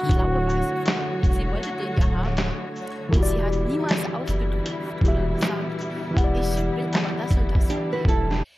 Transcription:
0.00 8.45 D3 medium
0.00 3.06 D3 medium
0.00 2.00 F#4 loud
0.00 0.10 E5 medium
0.06 0.62 D1 loud
0.06 3.10 F#3 medium
0.06 3.10 A3 medium
0.06 3.08 D4 medium
0.06 3.09 E4 medium
0.06 3.10 F#4 medium
0.06 3.10 C#5 medium
0.06 kick loud
0.11 3.11 F#4 medium
0.11 closed hi-hat medium
0.17 3.13 C#5 medium
0.49 shaker soft
0.86 snare loud
0.86 closed hi-hat medium
1.23 1.57 E1 medium
1.23 kick medium
1.23 closed hi-hat soft
1.23 shaker soft
1.63 closed hi-hat medium
1.98 2.51 D1 loud
1.98 kick medium
1.98 closed hi-hat soft
1.98 shaker soft
2.23 snare soft
2.37 snare loud
2.37 closed hi-hat medium
2.76 shaker soft
3.09 3.66 E1 loud
3.09 4.97 E3 medium
3.09 8.45 E3 medium
3.09 8.45 G3 medium
3.09 8.45 B3 medium
3.09 4.99 E4 medium
3.09 8.45 E4 medium
3.09 kick loud
3.14 5.01 F#4 medium
3.14 closed hi-hat medium
3.19 5.02 G4 medium
3.19 5.04 D5 medium
3.52 shaker soft
3.89 snare loud
3.89 closed hi-hat medium
4.28 4.61 F#1 medium
4.28 closed hi-hat soft
4.28 shaker soft
4.66 closed hi-hat medium
5.01 5.35 E1 loud
5.01 6.09 E3 medium
5.01 6.13 E4 soft
5.01 6.18 F#4 soft
5.01 kick medium
5.01 closed hi-hat soft
5.01 shaker soft
5.06 6.19 G4 medium
5.06 6.20 E5 medium
5.41 snare loud
5.41 closed hi-hat medium
5.80 shaker soft
6.10 8.45 E3 medium
6.10 8.45 E4 medium
6.17 6.69 E1 loud
6.17 8.45 F#5 medium
6.17 kick loud
6.17 closed hi-hat medium
6.21 8.45 G4 medium
6.21 8.45 D5 medium
6.57 shaker medium
6.93 snare loud
6.93 closed hi-hat medium
7.31 7.64 F#1 medium
7.31 kick medium
7.31 closed hi-hat soft
7.31 shaker soft
7.55 kick medium
7.70 7.91 D4 medium
7.70 7.90 G4 medium
7.70 closed hi-hat medium
7.93 8.07 F#4 medium
7.93 8.07 B4 medium
8.05 8.45 E1 medium
8.05 8.29 E4 medium
8.05 8.29 A4 medium
8.05 kick medium
8.05 closed hi-hat soft
8.05 shaker soft
8.30 8.45 D4 medium
8.30 8.45 G4 medium
8.30 snare soft

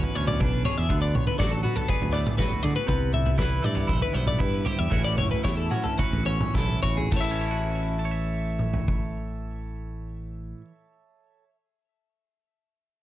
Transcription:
0.00 0.90 E2 medium
0.00 0.90 E3 medium
0.00 0.15 C#4 soft
0.00 0.39 D4 soft
0.00 0.65 F#4 soft
0.00 0.16 B4 medium
0.00 floor tom medium
0.16 0.39 D2 medium
0.16 0.87 B2 medium
0.16 0.88 C#4 medium
0.16 0.27 C#5 medium
0.28 0.41 D5 medium
0.28 floor tom medium
0.28 mid tom medium
0.40 0.63 B1 medium
0.40 0.87 D4 soft
0.40 0.65 B4 medium
0.40 kick medium
0.40 floor tom medium
0.40 mid tom medium
0.65 0.87 G#4 soft
0.65 0.78 C#5 medium
0.65 floor tom medium
0.78 0.89 E2 medium
0.78 1.01 E5 medium
0.89 1.13 D2 medium
0.89 2.85 D3 medium
0.89 1.64 B3 soft
0.89 kick medium
0.89 floor tom medium
1.02 1.15 D5 medium
1.14 1.26 B1 medium
1.14 1.27 C#5 medium
1.14 floor tom medium
1.14 mid tom medium
1.27 1.39 B4 medium
1.27 floor tom medium
1.39 1.63 A1 medium
1.39 2.86 F#3 medium
1.39 2.38 F#4 soft
1.39 1.52 D5 medium
1.39 kick medium
1.39 snare medium
1.51 1.63 A4 medium
1.63 2.12 B3 soft
1.63 1.76 F#4 medium
1.63 mid tom medium
1.76 1.88 A4 medium
1.76 floor tom medium
1.88 2.62 G#4 soft
1.88 2.14 B4 medium
1.88 kick medium
1.88 floor tom medium
2.02 2.25 D2 medium
2.02 floor tom medium
2.13 2.85 A2 medium
2.13 2.85 B3 soft
2.13 2.38 D5 medium
2.27 floor tom medium
2.27 mid tom medium
2.38 2.86 F#4 soft
2.38 2.63 B4 medium
2.38 kick medium
2.38 snare medium
2.38 floor tom medium
2.38 mid tom medium
2.52 floor tom medium
2.63 2.75 D3 medium
2.63 2.85 G#4 soft
2.63 2.76 D5 medium
2.63 floor tom medium
2.76 2.87 B4 medium
2.87 3.60 C2 medium
2.87 3.38 C3 medium
2.87 3.62 B3 soft
2.87 3.14 B4 medium
2.87 kick medium
2.87 floor tom medium
3.14 3.39 E5 medium
3.14 floor tom medium
3.14 mid tom medium
3.26 floor tom medium
3.38 4.90 E3 medium
3.38 3.87 E4 medium
3.38 3.64 B4 medium
3.38 kick medium
3.38 snare medium
3.62 3.91 G2 medium
3.62 3.75 A3 soft
3.62 3.90 D5 medium
3.62 mid tom medium
3.75 4.13 B3 soft
3.75 floor tom medium
3.87 4.01 B1 medium
3.87 4.39 E4 soft
3.87 4.02 C5 medium
3.87 kick medium
3.87 floor tom medium
4.02 4.15 B4 medium
4.02 floor tom medium
4.13 4.38 B1 medium
4.13 4.88 G2 medium
4.13 4.88 B3 soft
4.13 4.27 C5 medium
4.27 4.40 D5 medium
4.27 floor tom medium
4.27 mid tom medium
4.39 4.64 G2 medium
4.39 4.92 E4 soft
4.39 4.66 B4 medium
4.39 kick medium
4.39 floor tom medium
4.39 mid tom medium
4.65 4.88 G4 soft
4.65 4.79 C5 medium
4.65 floor tom medium
4.79 4.91 E2 medium
4.79 5.04 E5 medium
4.90 5.16 A1 medium
4.90 7.10 A2 medium
4.90 5.42 E3 soft
4.90 5.70 C#4 soft
4.90 5.43 E4 soft
4.90 5.98 F#4 medium
4.90 kick medium
4.90 floor tom medium
5.05 5.18 D5 medium
5.18 5.31 F#1 medium
5.18 5.31 C#5 medium
5.18 floor tom medium
5.18 mid tom medium
5.31 5.44 B4 medium
5.31 floor tom medium
5.43 5.69 E2 medium
5.43 7.20 E3 soft
5.43 6.53 E4 soft
5.43 5.57 C#5 medium
5.43 kick medium
5.43 snare medium
5.57 5.71 A4 medium
5.71 6.25 C#4 soft
5.71 5.85 F#4 medium
5.71 mid tom medium
5.84 5.98 A4 medium
5.84 floor tom medium
5.98 6.81 F#4 medium
5.98 6.26 B4 medium
5.98 kick medium
5.98 floor tom medium
6.13 6.38 A1 medium
6.13 floor tom medium
6.25 7.12 E2 medium
6.25 7.08 C#4 medium
6.25 6.55 C#5 medium
6.41 floor tom medium
6.41 mid tom medium
6.54 6.81 B1 medium
6.54 7.09 E4 soft
6.54 6.82 A4 medium
6.54 kick medium
6.54 snare soft
6.69 mid tom soft
6.83 7.10 A1 medium
6.83 7.09 F#4 soft
6.83 6.97 C#5 medium
6.83 kick medium
6.97 7.13 G#4 medium
6.97 floor tom medium
7.11 10.53 A1 medium
7.11 10.61 A2 soft
7.11 10.57 A4 medium
7.11 kick medium
7.11 crash medium
7.16 7.24 C#5 medium
7.16 10.61 E5 medium
7.21 10.71 E3 soft
7.21 10.65 A5 medium
7.31 7.99 C#4 soft
7.41 8.05 E4 soft
7.51 8.11 F#4 soft
7.99 11.44 A4 medium
8.05 11.50 C#5 medium
8.11 11.56 E5 medium
8.59 mid tom soft
8.74 floor tom medium
8.88 kick medium

